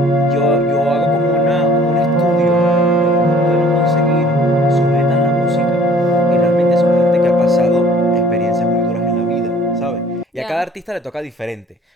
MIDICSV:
0, 0, Header, 1, 3, 480
1, 0, Start_track
1, 0, Key_signature, -5, "minor"
1, 0, Tempo, 500000
1, 9822, End_track
2, 0, Start_track
2, 0, Title_t, "Analog synth pad"
2, 0, Program_c, 0, 89
2, 0, Note_on_c, 0, 58, 67
2, 0, Note_on_c, 0, 65, 74
2, 0, Note_on_c, 0, 73, 66
2, 0, Note_on_c, 0, 77, 80
2, 9822, Note_off_c, 0, 58, 0
2, 9822, Note_off_c, 0, 65, 0
2, 9822, Note_off_c, 0, 73, 0
2, 9822, Note_off_c, 0, 77, 0
2, 9822, End_track
3, 0, Start_track
3, 0, Title_t, "Bass clarinet"
3, 0, Program_c, 1, 71
3, 0, Note_on_c, 1, 49, 96
3, 503, Note_off_c, 1, 49, 0
3, 970, Note_on_c, 1, 53, 67
3, 1016, Note_on_c, 1, 51, 80
3, 1031, Note_off_c, 1, 53, 0
3, 2071, Note_on_c, 1, 53, 106
3, 2085, Note_off_c, 1, 51, 0
3, 3111, Note_on_c, 1, 51, 88
3, 3125, Note_off_c, 1, 53, 0
3, 4168, Note_on_c, 1, 49, 78
3, 4183, Note_off_c, 1, 51, 0
3, 4959, Note_off_c, 1, 49, 0
3, 5213, Note_on_c, 1, 53, 83
3, 8844, Note_off_c, 1, 53, 0
3, 9822, End_track
0, 0, End_of_file